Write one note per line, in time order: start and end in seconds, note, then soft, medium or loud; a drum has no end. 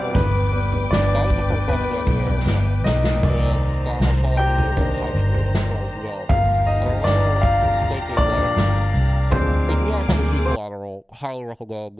0.00 0.17 F#3 medium
0.00 0.13 G3 medium
0.00 0.17 C4 medium
0.00 0.17 E4 medium
0.00 0.16 G4 medium
0.00 0.17 C5 loud
0.00 0.11 D5 medium
0.00 0.12 F#5 medium
0.00 3.19 D6 medium
0.14 0.88 G1 loud
0.14 0.51 B3 medium
0.14 0.50 B4 medium
0.14 3.20 B4 medium
0.14 3.20 G5 medium
0.14 kick loud
0.14 floor tom loud
0.52 3.19 G3 soft
0.52 0.63 B3 medium
0.52 0.61 B4 medium
0.72 floor tom medium
0.91 1.84 G1 loud
0.91 1.65 D4 medium
0.91 1.70 D5 medium
0.91 snare loud
1.30 kick medium
1.49 floor tom medium
1.68 2.82 B3 medium
1.68 2.80 B4 medium
1.68 floor tom medium
2.07 2.43 B1 medium
2.07 kick medium
2.27 floor tom medium
2.46 2.84 G1 medium
2.46 snare medium
2.84 3.20 B1 medium
2.84 4.36 D#4 medium
2.84 4.35 D#5 medium
2.84 snare medium
3.04 snare medium
3.23 3.97 C2 medium
3.23 4.35 D#3 medium
3.23 4.35 A#3 medium
3.23 6.26 C5 medium
3.23 4.36 D5 medium
3.23 6.26 A#5 medium
3.23 kick loud
3.23 floor tom loud
3.23 crash medium
4.00 5.11 C2 loud
4.00 snare loud
4.37 6.25 G4 medium
4.37 6.24 G5 loud
4.58 floor tom medium
4.77 5.11 D#3 soft
4.77 5.12 A#3 soft
4.77 5.12 D4 medium
4.77 kick medium
4.77 floor tom medium
5.15 5.87 G1 medium
5.34 floor tom medium
5.55 snare loud
6.28 7.01 G1 medium
6.28 8.15 F3 medium
6.28 8.16 A#3 medium
6.28 6.65 F4 medium
6.28 9.29 G4 medium
6.28 10.57 F5 medium
6.28 6.68 F5 loud
6.28 9.29 A#5 medium
6.28 kick loud
6.28 floor tom loud
6.67 7.03 D#4 medium
6.67 7.02 D#5 medium
6.86 floor tom medium
7.04 7.95 G1 loud
7.04 7.13 D4 medium
7.04 7.13 D5 loud
7.04 snare loud
7.42 8.15 F4 medium
7.42 8.14 F5 loud
7.42 kick medium
7.62 floor tom medium
7.81 floor tom medium
8.17 8.54 A#1 medium
8.17 8.52 F3 medium
8.17 8.52 A#3 soft
8.17 9.28 D4 medium
8.17 9.35 D5 loud
8.17 kick medium
8.37 floor tom medium
8.56 8.92 G1 medium
8.56 snare loud
8.94 9.30 C2 medium
9.31 10.04 D2 loud
9.31 10.57 F3 medium
9.31 10.57 G#3 medium
9.31 9.68 C4 medium
9.31 10.57 D4 medium
9.31 10.57 G#4 medium
9.31 9.67 C5 loud
9.31 10.57 D6 medium
9.31 kick loud
9.31 floor tom loud
9.69 10.42 A#3 medium
9.69 10.48 A#4 medium
10.08 10.57 D2 medium
10.08 snare loud
10.45 10.57 C4 medium
10.45 10.57 C5 medium